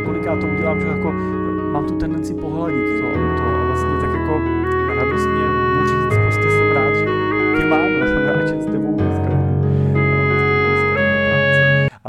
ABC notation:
X:1
M:3/4
L:1/16
Q:1/4=61
K:E
V:1 name="Clarinet"
G4 F4 z2 G2 | F4 E2 F G F4 | G4 F G ^A2 B2 z2 | z4 G4 c4 |]
V:2 name="Harp" clef=bass
[B,,,CDG] F,, A, C D G D C G D C A, | (3[E,,,E,,]2 B,,2 G,2 (3E2 F2 C2 (3G,2 B,,2 G,2 | (3[G,,,G,,]2 D,2 G,2 (3D2 F2 B,2 (3G,2 D,2 G,2 | (3[F,,,F,,]2 C,2 G,2 (3E2 F2 ^A,2 (3G,2 C,2 G,2 |]